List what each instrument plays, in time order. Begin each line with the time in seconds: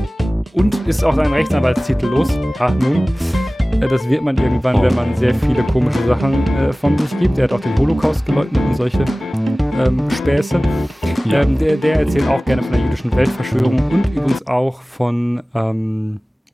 0.04 clean electric guitar A4, closed hi-hat
0.19 analog synth bass A1, clean electric guitar A3, kick, closed hi-hat
0.46 muted clean electric guitar stroke, closed hi-hat
0.59 analog synth bass C2, clean electric guitar G3, kick, closed hi-hat
0.72 clean electric guitar G3, snare, clap
0.84 analog synth bass A1, muted clean electric guitar stroke, closed hi-hat
0.98 clean electric guitar D5, kick, closed hi-hat
1.11 analog synth bass A1, clean electric guitar C4, closed hi-hat
1.24 clean electric guitar C5, muted clean electric guitar stroke, kick, closed hi-hat
1.37 analog synth bass E2, clean electric guitar A3, snare, closed hi-hat
1.50 analog synth bass E2, clean electric guitar G3 D5, closed hi-hat
1.63 closed hi-hat
1.77 analog synth bass G1, muted clean electric guitar stroke, snare, clap
1.90 analog synth bass G1, kick
2.03 clean electric guitar G3 C5, closed hi-hat
2.16 analog synth bass C#2, clean electric guitar C4, closed hi-hat
2.29 analog synth bass D2, clean electric guitar A3 D5, kick, closed hi-hat
2.42 clean electric guitar C5, closed hi-hat
2.55 clean electric guitar D5, muted clean electric guitar stroke, closed hi-hat
2.68 analog synth bass D2, clean electric guitar F#3, closed hi-hat
2.81 clean electric guitar C5, muted clean electric guitar stroke, snare, clap
2.91 analog synth bass F#2, clean electric guitar F#3 D5, closed hi-hat
2.96 clean electric guitar D#5
3.07 clean electric guitar E3 D5, kick, closed hi-hat
3.20 analog synth bass E2, closed hi-hat
3.33 clean electric guitar F#3 C5, kick, closed hi-hat
3.46 analog synth bass A1, clean electric guitar D5, muted clean electric guitar stroke, closed hi-hat
3.59 analog synth bass A1, clean electric guitar E5, kick, closed hi-hat
3.72 clean electric guitar A3, kick, closed hi-hat
3.86 clean electric guitar C5
4.00 clean electric guitar A4
4.37 analog synth bass D2, clean electric guitar F3 A3 C4 E4 A4, kick, ride
4.51 ride
4.64 muted clean electric guitar stroke, ride
4.76 analog synth bass F2, clean electric guitar F3 G3 C4 E4 A4, kick, ride
4.89 clean electric guitar G3, muted clean electric guitar stroke, snare, clap, ride
5.02 clean electric guitar F3 C4 E4 A4, muted clean electric guitar stroke, ride
5.17 analog synth bass A2, ride
5.28 clean electric guitar C4, muted clean electric guitar stroke, ride
5.42 analog synth bass D3, muted clean electric guitar stroke, kick, ride
5.55 clean electric guitar F3 A3 C4 E4 A4, snare, ride
5.68 analog synth bass D3, clean electric guitar G3, kick, ride
5.81 analog synth bass D3, muted clean electric guitar stroke, ride
5.94 analog synth bass D2, clean electric guitar F3 C4 E4 B4, muted clean electric guitar stroke, snare, clap, ride
6.07 analog synth bass D2, ride
6.20 clean electric guitar G3, muted clean electric guitar stroke, ride
6.33 analog synth bass C#2, clean electric guitar F3 C4 E4 A4, ride
6.46 analog synth bass D2, clean electric guitar F3 A3 C4 E4 A4, kick, ride
6.59 ride
6.72 muted clean electric guitar stroke, ride
6.85 analog synth bass E2, clean electric guitar F3 G3 C4 E4 A4, ride
6.98 muted clean electric guitar stroke, snare, clap, ride
7.11 clean electric guitar F3 G3 C4 E4 A4, ride
7.24 analog synth bass C2, clean electric guitar F3, muted clean electric guitar stroke, kick, ride
7.38 muted clean electric guitar stroke, ride
7.50 clean electric guitar G3, muted clean electric guitar stroke, ride
7.63 clean electric guitar F3 C4 E4 A4, muted clean electric guitar stroke, snare, ride
7.76 analog synth bass D2, kick, ride
7.90 clean electric guitar A3, muted clean electric guitar stroke, ride
8.03 analog synth bass D2, snare, clap, ride
8.16 muted clean electric guitar stroke, kick, ride
8.28 analog synth bass D3, clean electric guitar F3 G3 C4 E4 A4, ride
8.42 muted clean electric guitar stroke, ride
8.55 analog synth bass D2, clean electric guitar F3 A3 C4 E4 A4, kick, ride
8.67 ride
8.81 muted clean electric guitar stroke, ride
8.94 analog synth bass F2, clean electric guitar F3 G3 C4 E4 A4, kick, ride
9.07 clean electric guitar G3, muted clean electric guitar stroke, snare, clap, ride
9.20 clean electric guitar F3 C4 E4 A4, muted clean electric guitar stroke, ride
9.33 analog synth bass A2, muted clean electric guitar stroke, ride
9.46 clean electric guitar C4, muted clean electric guitar stroke, ride
9.59 analog synth bass D3, muted clean electric guitar stroke, kick, ride
9.72 clean electric guitar F3 A3 C4 E4 A4, snare, ride
9.85 analog synth bass D3, clean electric guitar G3, muted clean electric guitar stroke, kick, ride
9.98 analog synth bass D3, muted clean electric guitar stroke, ride
10.10 analog synth bass D2, clean electric guitar F3 C4 E4 B4, muted clean electric guitar stroke, snare, clap, ride
10.24 analog synth bass D2, ride
10.37 clean electric guitar G3, muted clean electric guitar stroke, ride
10.51 analog synth bass C#2, clean electric guitar F3 C4 E4 A4, ride
10.63 analog synth bass D2, clean electric guitar F3 A3 C4 E4 A4, kick, ride
10.77 ride
10.89 muted clean electric guitar stroke, ride
11.02 analog synth bass E2, clean electric guitar F3 G3 C4 E4 A4, ride
11.16 muted clean electric guitar stroke, snare, clap, ride
11.29 clean electric guitar F3 C4 E4 A4, ride
11.42 analog synth bass C2, clean electric guitar A3, muted clean electric guitar stroke, kick, ride
11.56 muted clean electric guitar stroke, ride
11.69 clean electric guitar G3, muted clean electric guitar stroke, ride
11.82 clean electric guitar F3 C4 E4 A4, muted clean electric guitar stroke, snare, ride
11.95 analog synth bass D2, kick, ride
12.08 clean electric guitar F3, muted clean electric guitar stroke, ride
12.20 analog synth bass D2, clean electric guitar F3 C4 E4 B4, snare, clap
12.46 analog synth bass C#2, clean electric guitar A3, muted clean electric guitar stroke, snare
12.59 clean electric guitar F3 C4 E4 A4, snare
12.72 analog synth bass D2, clean electric guitar F3 A3 C4 E4 A4, kick, hi-hat pedal, ride
12.86 ride
12.98 muted clean electric guitar stroke, ride
13.12 analog synth bass F2, clean electric guitar F3 G3 C4 E4 A4, kick, ride
13.25 clean electric guitar G3, muted clean electric guitar stroke, snare, clap, ride
13.38 clean electric guitar F3 C4 E4 A4, muted clean electric guitar stroke, ride
13.52 analog synth bass A2, ride
13.65 clean electric guitar C4, muted clean electric guitar stroke, ride
13.77 analog synth bass D3, muted clean electric guitar stroke, kick, ride
13.90 clean electric guitar F3 A3 C4 E4 A4, snare, ride
14.04 analog synth bass D3, clean electric guitar G3, kick, ride
14.17 analog synth bass D3, muted clean electric guitar stroke, ride
14.29 analog synth bass D2, clean electric guitar F3 C4 E4 B4, muted clean electric guitar stroke, snare, clap, ride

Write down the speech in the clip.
und ist auch sein Rechtsanwaltstitel los. Ja, nun. Äh, das wird man irgendwann, oh. wenn man sehr viele komische Sachen äh, von sich gibt. Er hat auch den Holocaust geleugnet und solche ähm, Späße. Ja. Ähm, der, der, erzählt auch gerne von der jüdischen Weltverschwörung und übrigens auch von ähm,